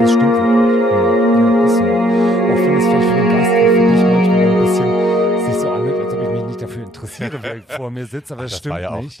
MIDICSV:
0, 0, Header, 1, 3, 480
1, 0, Start_track
1, 0, Tempo, 500000
1, 8769, End_track
2, 0, Start_track
2, 0, Title_t, "Ambient pad"
2, 0, Program_c, 0, 92
2, 0, Note_on_c, 0, 58, 68
2, 0, Note_on_c, 0, 65, 80
2, 0, Note_on_c, 0, 68, 68
2, 0, Note_on_c, 0, 72, 72
2, 0, Note_on_c, 0, 73, 96
2, 1298, Note_off_c, 0, 65, 0
2, 1298, Note_on_c, 0, 54, 70
2, 1461, Note_on_c, 0, 66, 71
2, 1814, Note_on_c, 0, 70, 92
2, 2453, Note_off_c, 0, 73, 0
2, 2495, Note_off_c, 0, 72, 0
2, 2943, Note_on_c, 0, 75, 77
2, 3021, Note_off_c, 0, 58, 0
2, 7815, Note_off_c, 0, 70, 0
2, 7816, Note_off_c, 0, 68, 0
2, 7818, Note_off_c, 0, 66, 0
2, 7821, Note_off_c, 0, 54, 0
2, 7822, Note_off_c, 0, 75, 0
2, 8769, End_track
3, 0, Start_track
3, 0, Title_t, "Synth drone"
3, 0, Program_c, 1, 95
3, 0, Note_on_c, 1, 58, 62
3, 7928, Note_off_c, 1, 58, 0
3, 8769, End_track
0, 0, End_of_file